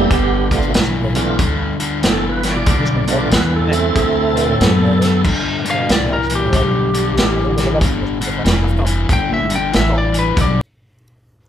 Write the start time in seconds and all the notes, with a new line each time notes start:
Already playing: G3 A#3 B3 D4 E4 G4
0.10 G1 G2 D3, kick, closed hi-hat
0.51 G2 D3 A3 B3 D4 F4, kick, closed hi-hat
0.74 B1 G2 E3, snare, closed hi-hat
1.15 G2 E3 A3 B3 D4 F4, closed hi-hat
1.39 D2 G2 D3, kick, closed hi-hat
1.80 G2 D3, closed hi-hat
2.03 G1 G2 E3, snare, closed hi-hat
2.07 A4
2.29 B4
2.43 G2 E3 C#5, snare, closed hi-hat
2.50 D5
2.66 B1 G2 D3, kick, closed hi-hat
3.07 G2 D3 A3 B3 D4 F4, closed hi-hat
3.31 E2 G2 E3 B4, snare, closed hi-hat
3.56 A4
3.71 G2 E3 A3 C4 E4 A4, closed hi-hat
3.78 A4
3.94 D2 D3 A3 G#4, kick, closed hi-hat
3.99 A4
4.36 D3 A3, closed hi-hat
4.60 F#2 D3 B3, snare, closed hi-hat
5.01 D3 B3, snare, closed hi-hat
5.25 G2 D3, kick, crash
5.65 G2 D3, closed hi-hat
5.71 F5
5.89 C2 G2 E3 D5, snare, closed hi-hat
6.13 A#4
6.30 G2 E3, closed hi-hat
6.35 G4
6.53 B1 G2 D3 G4, kick, closed hi-hat
6.94 G2 D3, closed hi-hat
7.17 A1 G2 E3, snare, closed hi-hat
7.57 G2 E3, snare, closed hi-hat
7.81 G1 G2 D3, kick, closed hi-hat
8.21 G2 D3, closed hi-hat
8.44 F1 G2 E3, snare, closed hi-hat
8.85 G2 E3, closed hi-hat
9.09 G1 G2 D3 G5, kick, closed hi-hat
9.34 E5
9.49 G2 D3, closed hi-hat
9.55 G5
9.72 A1 G2 E3, snare, closed hi-hat
9.76 E5
9.98 D5
10.12 G2 E3, closed hi-hat
10.19 B4
10.36 B1 G2 D3, kick, closed hi-hat
10.41 D5